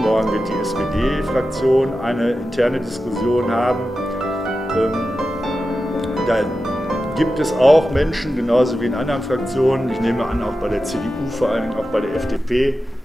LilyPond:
<<
  \new Staff \with { instrumentName = "Grand piano" } { \time 6/8 \key g \major \tempo 4. = 77 <b' b''>8 <c'' c'''>8 <b' b''>8 <d'' d'''>8 <ees'' ees'''>8 <c'' c'''>8 | <b' b''>4. r4. | <b' b''>8 <c'' c'''>8 <b' b''>8 <d'' d'''>8 <e'' e'''>8 <fis'' fis'''>8 | <e'' e'''>8 <d'' d'''>8 <c'' c'''>8 <a' a''>4. |
<b' b''>4 <d'' d'''>8 <c'' c'''>8 <b' b''>8 <a' a''>8 | <g' g''>4. r4. | \key c \major f'8 e'8 a'8 g'8 f'8 e'16 c'16 | d'4 c'4 d'8 c'8 | }
  \new Staff \with { instrumentName = "Grand piano" } { \time 6/8 \key g \major <f,, f,>8 <g d' g'>8 <g d' g'>8 <ees,, ees,>8 <g c' g'>8 <g c' g'>8 | <d,, d,>8 <g d' g'>8 <g d' g'>8 <d,, d,>8 <fis d' a'>8 <fis d' a'>8 | <g,, g,>8 <g d' g'>8 <g d' g'>8 <g,, g,>8 <g d' g'>8 <g d' g'>8 | <fis,, fis,>8 <a c' d'>8 <a c' d'>8 <fis,, fis,>8 <a c' d'>8 <a c' d'>8 |
<f,, f,>8 <g b d'>8 <g b d'>8 <d,, d,>8 <fis a ees'>8 <fis a ees'>8 | <g,, g,>8 <g b d'>8 <g b d'>8 <g,, g,>8 <g b d'>8 <g b d'>8 | \key c \major c,16 g,16 g'16 c''16 e''16 g''16 c'''16 e'''16 c'''16 e''16 g'16 g,16 | e,16 e16 g'16 c''16 e''16 g''16 c'''16 e'''16 c'''16 e''16 g'16 e16 | }
>>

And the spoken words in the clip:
Morgen wird die SPD-Fraktion eine interne Diskussion haben. Ähm, da gibt es auch Menschen, genauso wie in anderen Fraktionen, ich nehme an, auch bei der CDU, vor allen Dingen auch bei der FDP,